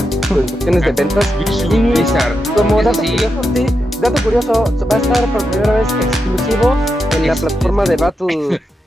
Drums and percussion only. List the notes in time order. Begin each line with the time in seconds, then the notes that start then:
0.12 closed hi-hat, cabasa
0.24 kick, clap, closed hi-hat, cabasa
0.48 closed hi-hat, cabasa
0.60 closed hi-hat, cabasa
0.73 kick, closed hi-hat, low conga, cabasa
0.97 closed hi-hat, cabasa
1.10 closed hi-hat, cabasa
1.22 kick, clap, closed hi-hat, cabasa
1.46 closed hi-hat, low conga, cabasa
1.59 closed hi-hat, cabasa
1.70 kick, closed hi-hat, cabasa
1.96 closed hi-hat, low conga, cabasa
2.07 closed hi-hat, cabasa
2.20 kick, clap, closed hi-hat, cabasa
2.45 closed hi-hat, cabasa
2.57 closed hi-hat, cabasa
2.69 kick, closed hi-hat, low conga, cabasa
2.94 closed hi-hat, cabasa
3.07 closed hi-hat, cabasa
3.19 kick, clap, closed hi-hat, cabasa
3.43 closed hi-hat, low conga, cabasa
3.56 closed hi-hat, cabasa
3.68 kick, closed hi-hat, cabasa
3.92 closed hi-hat, cabasa
4.05 closed hi-hat, cabasa
4.17 kick, clap, closed hi-hat, low conga, cabasa
4.42 closed hi-hat, cabasa
4.54 closed hi-hat, cabasa
4.65 kick, closed hi-hat, cabasa
4.91 closed hi-hat, low conga, cabasa
5.03 closed hi-hat, cabasa
5.15 kick, clap, closed hi-hat, cabasa
5.39 closed hi-hat, cabasa
5.53 closed hi-hat, cabasa
5.64 kick, closed hi-hat, low conga, cabasa
5.89 closed hi-hat, cabasa
6.02 closed hi-hat, cabasa
6.13 kick, clap, closed hi-hat, cabasa
6.38 closed hi-hat, low conga, cabasa
6.51 closed hi-hat, cabasa
6.63 kick, closed hi-hat, cabasa
6.87 closed hi-hat, cabasa
7.00 closed hi-hat, cabasa
7.12 kick, clap, closed hi-hat, low conga, cabasa
7.37 closed hi-hat, cabasa
7.49 closed hi-hat, cabasa
7.61 kick, closed hi-hat, cabasa
7.86 closed hi-hat, low conga, cabasa
7.98 closed hi-hat, cabasa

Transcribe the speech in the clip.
en cuestiones de ventas. Y- Blizzard. Como Eso dato sí. curioso, sí, dato curioso, va a estar por primera vez exclusivo en la plataforma de Battle